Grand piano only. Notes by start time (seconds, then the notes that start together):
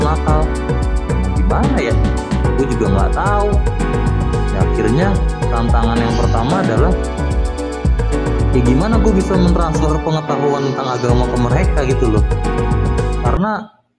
Already playing: D3 A3 B3 C#4 F#4
0.28 D3 A3 B3 C#4 F#4
1.63 D3 A3 B3 C#4 F#4 D5
1.91 F#5
2.18 A5
2.44 D#3 G#3 B3 F#4 A#4
3.79 D#3 G#3 A#3 B3 F#4
4.60 D#3 G#3 B3 F#4 A#4
5.43 A#5
5.69 G#5
5.96 D#3 G#3 A#3 B3 F#4 F#5
6.24 F#5
6.50 D3 A3 B3 C#4 F#4 E5
8.12 D3 A3 B3 C#4 F#4
8.93 D3 A3 B3 C#4 A4
10.28 D3 A3 B3 C#4 F#4
11.09 D#3 G#3 B3 F#4 A#4
12.44 D#3 G#3 A#3 B3 F#4
13.25 D#3 G#3 B3 F#4 A#4